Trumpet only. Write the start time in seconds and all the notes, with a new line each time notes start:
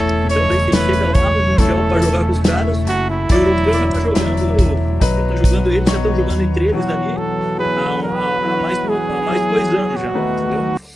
Already playing: A4
0.30 C#5
0.74 B4
1.14 C#5
1.59 A4
2.89 F#4
3.11 E4
6.76 F#4
7.17 A4
7.59 B4
8.03 B4
8.89 G#4
9.96 F#4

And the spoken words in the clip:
Então daí você chega lá no mundial para jogar com os caras, o europeu já está jogando já está jogando eles, já estão jogando entre eles ali há, há, mais de, há mais de dois anos já, entendeu?